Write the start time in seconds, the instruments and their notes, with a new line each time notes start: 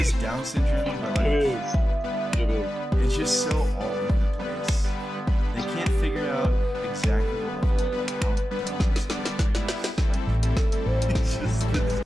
Already playing: woodwind section A2 E3 C4
0.13 analog polysynth A3 C4 E4 C5
0.57 woodwind section G2 D3 B3, analog polysynth G3 B3 D4 B4, soft synth lead D5, kick
0.86 analog polysynth G3 B3 D4 B4
1.02 soft synth lead E5
1.16 finger snap, kick
1.45 analog polysynth G3 B3 D4 B4, soft synth lead F5
1.74 soft synth lead E5, kick
2.04 analog polysynth G3 B3 D4 B4
2.33 soft synth lead D5, finger snap, kick
2.49 analog polysynth G3 B3 D4 B4
2.92 analog polysynth G3 B3 D4 B4, soft synth lead G4, kick
3.21 analog polysynth G3 B3 D4 B4, soft synth lead B4
3.51 finger snap, kick
3.80 analog polysynth G3 B3 D4 D5, soft synth lead B4
4.10 soft synth lead D5, kick
4.39 analog polysynth G3 B3 D4 B4
4.68 finger snap, kick
4.84 analog polysynth G3 B3 D4 B4
5.27 analog polysynth G3 B3 D4 B4, kick
5.57 analog polysynth G3 B3 D4 G4
5.86 soft synth lead G4, finger snap, kick
6.15 analog polysynth G3 B3 D4 B4, soft synth lead B4
6.45 kick
6.74 analog polysynth G3 B3 D4 B4, soft synth lead B4
7.04 soft synth lead A4, finger snap, kick
7.19 analog polysynth G3 B3 D4 B4
7.48 soft synth lead B4
7.63 analog polysynth G3 B3 D4 B4, kick
7.78 closed hi-hat
7.92 analog polysynth G3 B3 D4 B4
8.08 finger snap, closed hi-hat
8.21 finger snap, kick
8.37 closed hi-hat
8.51 analog polysynth G3 B3 D4 B4
8.67 closed hi-hat
8.80 kick, snare
8.96 snare, closed hi-hat
9.10 analog polysynth G3 B3 D4 D5, snare
9.25 snare, closed hi-hat
9.39 kick, snare
9.54 analog polysynth G3 B3 D4 E4, snare, closed hi-hat
9.68 snare
9.84 snare, closed hi-hat
9.98 woodwind section G3 A3 C4, analog polysynth G3 C4 E4 A4, kick, snare, riser
10.14 closed hi-hat
10.27 fingered electric bass A1
10.43 analog polysynth G3 C4 E4 A4, closed hi-hat
10.57 soft synth lead A4, kick, snare
10.72 analog polysynth G3 C4 E4 A4, closed hi-hat
10.86 fingered electric bass A1, soft synth lead C5
11.02 closed hi-hat
11.15 analog polysynth G3 C4 E4 A4, kick, snare
11.31 closed hi-hat
11.45 fingered electric bass A1
11.60 analog polysynth G3 C4 E4 A4, closed hi-hat
11.74 soft synth lead B4, kick, snare
11.90 closed hi-hat